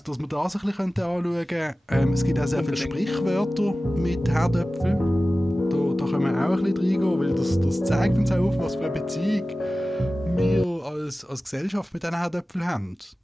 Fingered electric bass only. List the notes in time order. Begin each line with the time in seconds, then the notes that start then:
1.92 B1
2.50 muted fingered electric bass stroke
3.85 C#2
4.24 A#1
4.81 F1
5.00 F#1
5.58 muted fingered electric bass stroke
7.31 muted fingered electric bass stroke
7.51 F#1
7.89 A#1
8.08 B1
8.66 muted fingered electric bass stroke
10.00 C#2
10.39 A#1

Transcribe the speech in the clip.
dass wir das ein bisschen anschauen könnten. Ähm, es gibt auch sehr viele. Sprichwörter mit Herdöpfel. Da, da können wir auch ein bisschen reingehen, weil das, das zeigt uns auch auf, was für eine Beziehung wir als, als Gesellschaft mit diesen Herdöpfeln haben.